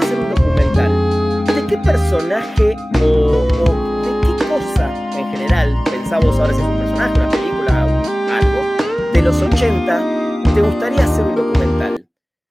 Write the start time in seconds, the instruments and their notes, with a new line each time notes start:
Already playing: analog synth pad C5 E5 A#5 C#6
0.00 tine electric piano G3 A#3 C#4 E4 G4, tenor saxophone G4, finger snap, snare, closed hi-hat, muted conga
0.21 high conga
0.33 tenor saxophone C#5, kick, closed hi-hat
0.37 fingered electric bass E1, tenor saxophone C5, low conga
0.57 kick, snare, closed hi-hat
0.70 tine electric piano G#3 C4, analog synth pad F5 D#6, muted conga, low conga
0.74 fingered electric bass F2, analog synth pad G#3 G5, tine electric piano D4 D#4, tenor saxophone G#4, closed hi-hat
0.79 tine electric piano G5
1.11 closed hi-hat
1.31 closed hi-hat
1.46 tenor saxophone G#4, finger snap, snare, closed hi-hat, muted conga
1.68 muted conga, high conga
1.84 fingered electric bass D#2, tenor saxophone G4, closed hi-hat, low conga
2.19 closed hi-hat
2.41 snare, muted conga
2.56 kick, closed hi-hat, high conga
2.78 closed hi-hat
2.91 fingered electric bass B1, tine electric piano A3 C#4 D#4 F4, analog synth pad A4 D#5 B5 C#6, finger snap, snare, closed hi-hat
2.96 tine electric piano F#4
3.14 high conga
3.28 open hi-hat, low conga
3.32 tenor saxophone B4
3.50 kick, snare
3.62 tine electric piano G#3 C4, analog synth pad D5 C6, kick, closed hi-hat, muted conga, low conga
3.66 fingered electric bass A#1, analog synth pad G#3 A#5, tine electric piano D4 F4, tenor saxophone G#4
3.72 tine electric piano G5
3.86 muted conga
4.03 closed hi-hat
4.23 kick
4.38 tenor saxophone G4, finger snap, snare, closed hi-hat, muted conga
4.60 muted conga, high conga
4.76 tenor saxophone F4, kick, closed hi-hat, low conga
4.95 closed hi-hat
5.12 closed hi-hat
5.33 snare, muted conga
5.47 fingered electric bass A#1, kick, closed hi-hat, high conga
5.86 finger snap, snare, closed hi-hat, muted conga
6.06 muted conga, high conga
6.18 fingered electric bass G#1, tine electric piano A#3 B3, kick, open hi-hat, low conga
6.23 tenor saxophone C4, tine electric piano D#4 D5, analog synth pad G5
6.27 tine electric piano C4 G4
6.44 snare
6.58 tenor saxophone D#4, closed hi-hat, low conga
6.78 muted conga
6.96 closed hi-hat
7.15 kick, closed hi-hat
7.30 finger snap, snare, closed hi-hat
7.35 tenor saxophone G4
7.52 high conga
7.68 fingered electric bass C2, tenor saxophone D#4, kick, closed hi-hat, low conga
7.88 closed hi-hat
8.04 tenor saxophone G4, closed hi-hat, muted conga
8.27 snare
8.41 kick, closed hi-hat, high conga
8.62 closed hi-hat
8.79 tenor saxophone A#4, finger snap, snare, closed hi-hat, muted conga
8.98 high conga
9.11 tine electric piano A#3 C4, kick, open hi-hat, low conga
9.15 fingered electric bass D#2, tine electric piano D4 F4, tenor saxophone D4, analog synth pad G4 F5 D6 D#6
9.21 tine electric piano G4
9.37 snare
9.46 tine electric piano A#3, tenor saxophone G4
9.52 fingered electric bass D#2, tine electric piano D4 F4, tenor saxophone F4, kick, snare, crash
9.57 tine electric piano G4
9.90 tenor saxophone D#4
10.43 fingered electric bass D#2, tine electric piano A#3 D4 F4, kick, snare
10.48 tine electric piano G4
10.63 tenor saxophone D4
10.97 fingered electric bass D#2, tine electric piano A#3 D4 F4, tenor saxophone D#4, kick, snare
11.01 tine electric piano G4
11.36 tenor saxophone A#3
11.53 fingered electric bass D#2, tine electric piano A#3 D4 F4, kick, snare, crash
11.58 tine electric piano G4